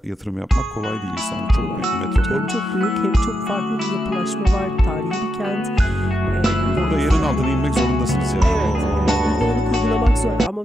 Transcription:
0.51 ambient pad F#3 A3 E4 G#5, clean electric guitar G#4, synth bell C#6, kick, closed hi-hat
0.84 clean electric guitar F#4
1.17 clean electric guitar E4, closed hi-hat
1.49 clean electric guitar G#4, kick
1.82 clean electric guitar F#4, synth bell E6, closed hi-hat
2.15 clean electric guitar A4, synth bell F#6, kick
2.48 clean electric guitar F#4, closed hi-hat
2.81 clean electric guitar B3, synth bell E6
3.14 ambient pad D3 C#4 F#4, clean electric guitar G#4, synth bell D6, kick, closed hi-hat
3.47 clean electric guitar F#4
3.79 clean electric guitar E4, closed hi-hat
4.12 clean electric guitar G#4
4.45 clean electric guitar F#4, kick, closed hi-hat
4.78 clean electric guitar A4, kick
5.11 clean electric guitar F#4, closed hi-hat
5.45 clean electric guitar B3
5.77 analog synth bass F#1, clean electric guitar F#3 A3 E4 G#4, ambient pad A3 F#4 E5 G#5, synth bell F#6, kick, closed hi-hat
6.11 clean electric guitar F#4
6.28 analog synth bass F#1
6.44 clean electric guitar F#3 A3 E4 G#4, synth bell E6, snare, closed hi-hat
6.77 analog synth bass C#2, clean electric guitar G#4
7.09 clean electric guitar F#3 A3 F#4, synth bell C#6, kick, closed hi-hat
7.14 clean electric guitar E4 G#4
7.44 clean electric guitar A4
7.76 clean electric guitar F#4, snare, closed hi-hat
8.09 analog synth bass C#2, clean electric guitar B3
8.42 analog synth bass D2, clean electric guitar D3 F#3 A3 D4 F#4 A4 C#5, ambient pad D4 F#4 C#5 F#5, synth bell B5, kick, closed hi-hat
8.75 clean electric guitar G#4
8.92 analog synth bass D2
9.07 clean electric guitar A3 D4 F#4 C#5, synth bell A5, snare, closed hi-hat
9.41 analog synth bass A1, clean electric guitar A4
9.72 clean electric guitar A3 D4 F#4, closed hi-hat
9.78 clean electric guitar F#4 C#5
10.06 clean electric guitar A4, kick
10.40 clean electric guitar F#4, snare, closed hi-hat

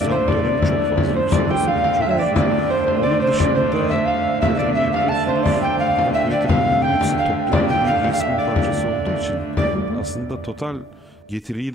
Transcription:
Already playing: hurdy-gurdy D3 A3, harp C5 D5 E5
0.10 recorder C5, harp C5
0.28 harp D5, recorder D5, frame drum
0.46 frame drum
0.62 frame drum
0.80 frame drum
0.98 frame drum
1.15 recorder C5, harp C5, frame drum
1.32 hurdy-gurdy D3 A3, harp D5, recorder D5, frame drum
1.50 harp G5, recorder G5
1.67 recorder F5, harp F5
1.84 harp F5, frame drum
2.01 recorder E5, harp E5, frame drum
2.07 recorder E5 F5, harp E5
2.19 harp D5, recorder D5, frame drum
2.35 harp D5, recorder D5, frame drum
2.52 harp D5
2.70 harp C5, recorder C5
2.86 harp C5, frame drum
3.03 recorder D5, harp D5, frame drum
3.20 harp C5, recorder C5, frame drum
3.38 harp D5, recorder D5, frame drum
3.55 harp C5, recorder C5
3.72 harp D5, recorder D5
3.89 recorder E5, harp E5, frame drum
4.05 recorder F5, harp F5, frame drum
4.25 frame drum
4.41 recorder E5, harp E5, frame drum
4.55 recorder D5 E5, harp D5
4.74 recorder E5, harp E5
4.92 recorder F5, frame drum
4.96 harp F5
5.09 recorder A5, harp A5, frame drum
5.26 recorder C5, harp C5, frame drum
5.43 hurdy-gurdy D3, recorder D5, frame drum
5.48 hurdy-gurdy A3, harp D5
5.61 recorder G5, harp G5
5.79 recorder F5, harp F5
5.99 frame drum
6.14 recorder E5, harp E5, frame drum
6.31 recorder D5, frame drum
6.47 recorder F5, harp F5, frame drum
6.82 recorder G5, harp G5
7.01 frame drum
7.17 recorder F5, harp F5, frame drum
7.36 frame drum
7.51 recorder D5, harp D5, frame drum
7.68 recorder G5, harp G5
7.86 recorder F5, harp F5
8.04 frame drum
8.12 recorder F5, harp F5
8.20 harp E5, recorder E5, frame drum
8.38 harp D5, recorder D5, frame drum
8.56 frame drum
9.07 frame drum
9.41 frame drum
9.57 harp D5, recorder D5, frame drum

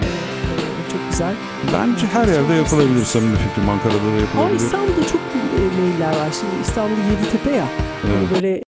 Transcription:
0.02 distorted electric guitar C3 G3 C4, transistor combo organ E4 G4 C5, kick, crash
0.30 distorted electric guitar C3 G3 C4, open hi-hat
0.44 distorted electric guitar G3 C4, kick, snare
0.57 distorted electric guitar C3 G3 C4, snare, open hi-hat
0.85 distorted electric guitar C3 G3 C4, open hi-hat
0.97 distorted electric guitar G3 C4
1.13 kick, open hi-hat
1.28 distorted electric guitar G3 C4
1.41 distorted electric guitar C3 G3 C4, open hi-hat
1.56 distorted electric guitar G3 C4
1.68 distorted electric guitar C3 G3 C4, snare, open hi-hat
1.85 distorted electric guitar G3 C4
1.95 open hi-hat
2.13 distorted electric guitar G3 C4
2.24 distorted electric guitar D3 A3, transistor combo organ F4 A4 D5, kick, open hi-hat
2.28 distorted electric guitar D4
2.50 distorted electric guitar D3, open hi-hat
2.55 distorted electric guitar A3 D4
2.65 distorted electric guitar A3 D4, kick, snare
2.79 distorted electric guitar D3 A3 D4, snare, open hi-hat
3.08 distorted electric guitar D3 A3 D4, open hi-hat
3.22 distorted electric guitar A3 D4
3.35 kick, open hi-hat
3.49 distorted electric guitar A3 D4
3.62 distorted electric guitar D3 A3 D4, kick, open hi-hat
3.76 distorted electric guitar A3 D4
3.90 distorted electric guitar D3 A3 D4, snare, open hi-hat
4.04 distorted electric guitar A3 D4
4.17 distorted electric guitar F2 C3 F3, transistor combo organ F4 C5, kick, crash
4.22 transistor combo organ A4
4.33 distorted electric guitar C3 F3
4.46 distorted electric guitar F2 C3 F3
4.72 distorted electric guitar F2 C3 F3, open hi-hat
4.85 distorted electric guitar C3 F3, kick, snare
5.00 distorted electric guitar F2 C3 F3, snare, open hi-hat
5.26 distorted electric guitar F2 C3 F3, open hi-hat
5.41 distorted electric guitar C3 F3
5.57 kick, open hi-hat
5.69 distorted electric guitar C3 F3, snare
5.83 distorted electric guitar F2 C3 F3, open hi-hat
5.96 distorted electric guitar C3 F3
6.11 distorted electric guitar F2 C3 F3, snare, open hi-hat
6.26 distorted electric guitar C3 F3
6.41 open hi-hat
6.55 distorted electric guitar C3 F3
6.68 distorted electric guitar D#3 A#3, transistor combo organ G4 A#4 D#5, kick, open hi-hat
6.72 distorted electric guitar D#4
6.95 distorted electric guitar D#3 A#3, open hi-hat
7.00 distorted electric guitar D#4
7.09 distorted electric guitar D#4, kick, snare
7.13 distorted electric guitar A#3
7.22 distorted electric guitar D#3 A#3 D#4, snare, open hi-hat
7.51 distorted electric guitar D#3 A#3 D#4, open hi-hat
7.63 distorted electric guitar D#4
7.67 distorted electric guitar A#3
7.79 kick, open hi-hat
7.91 distorted electric guitar A#3 D#4
8.06 distorted electric guitar D#3 A#3 D#4, kick, open hi-hat
8.20 distorted electric guitar A#3 D#4
8.32 distorted electric guitar D#3 A#3 D#4, snare, open hi-hat

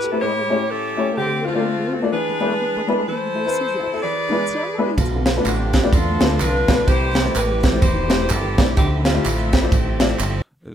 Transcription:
Already playing: saxophone section E4 G4
0.02 upright piano G4 A4
0.11 upright piano A3 C4 E4 G4 B4, saxophone section A4
0.20 upright piano A2, saxophone section E4 G4 C#5
0.50 upright piano A3 C#4 E4 G4 C#5
0.69 saxophone section C#4 E4 A4
0.97 upright piano A3 C#4 E4 G4 C#5
1.17 upright piano D3, saxophone section C4 G4
1.45 saxophone section A3 C4 F4, upright piano F4 C5
1.54 upright piano A3 C4 D4 F4 C5
1.92 upright piano F4 C5, saxophone section A4
2.02 upright piano A3 C4 D4 F4 D5
2.12 upright piano E3, saxophone section D4 G#4 B4
2.40 upright piano G#3 B3 D4 E4 B4
2.87 upright piano G#3 B3 D4 E4 B4
3.08 upright piano E3, saxophone section E4 A4 C5
3.35 upright piano E4 A4
3.45 upright piano C4 E4 B4
3.83 upright piano E4 C5
3.92 upright piano C4 E4 A4
4.02 upright piano E3, saxophone section G#4 B4 D5
4.31 upright piano G#3 B3 D4 E4 B4
4.78 upright piano G#3 B3 D4 E4 B4
4.96 fingered electric bass B1, upright piano B2, tonewheel organ C#3 F3 A3 B3 F4, kick, ride bell, tambourine
5.03 tonewheel organ D3
5.26 upright piano F4 B4, snare, ride bell, tambourine
5.36 upright piano A3 B3 D4 F4 B4
5.45 fingered electric bass A1, saxophone section D4 G4, clap, ride bell, tambourine
5.73 upright piano F4 G4, kick, snare, ride bell, tambourine
5.82 upright piano A3 B3 D4 F4 D5
5.93 fingered electric bass E2, saxophone section D4 F4 A4, kick, ride bell, tambourine
6.20 fingered electric bass D2, upright piano A3 B3 D4 F4 B4, snare, ride bell, tambourine
6.40 fingered electric bass C2, saxophone section D4 F4 B4, clap, ride bell, tambourine
6.67 fingered electric bass B1, upright piano A3 B3 D4 F4 B4, kick, snare, ride bell, tambourine
6.86 fingered electric bass C2, upright piano C3, tonewheel organ E3 G3 A3 C4 G4, saxophone section E4 G4 C5, kick, ride bell, tambourine
7.15 upright piano G4 C5, snare, ride bell, tambourine
7.24 upright piano A3 C4 E4 G4 C5, saxophone section A4
7.35 fingered electric bass A1, saxophone section E4 G4 B4, clap, ride bell, tambourine
7.61 upright piano G4 C5, kick, snare, ride bell, tambourine
7.72 upright piano A3 C4 E4 G4 C5, saxophone section A4
7.82 fingered electric bass E1, saxophone section E4 G4 C5, kick, ride bell, tambourine
8.09 upright piano A3 C4 E4 G4 C5, snare, ride bell, tambourine
8.30 fingered electric bass G1, saxophone section E4 A4, clap, ride bell, tambourine
8.58 fingered electric bass B1, upright piano A3 C4 E4 G4 D5, kick, snare, ride bell, tambourine
8.77 fingered electric bass D2, upright piano D3, tonewheel organ D3 E3 A3 C4 E5, saxophone section C4 E4 G4, kick, ride bell, tambourine
8.83 tonewheel organ F3
9.04 saxophone section A3 C4 F4, upright piano F4 C5, snare, ride bell, tambourine
9.14 upright piano A3 D4 E4 F4 G4
9.25 fingered electric bass A1, clap, ride bell, tambourine
9.52 upright piano F4 C5, saxophone section A4, kick, snare, ride bell, tambourine
9.61 upright piano A3 D4 E4 F4 C5
9.72 fingered electric bass A1, saxophone section C4 E4 G4, kick, ride bell, tambourine
10.00 upright piano A3 D4 E4 F4 D5, snare, ride bell, tambourine
10.20 fingered electric bass G1, clap, ride bell, tambourine

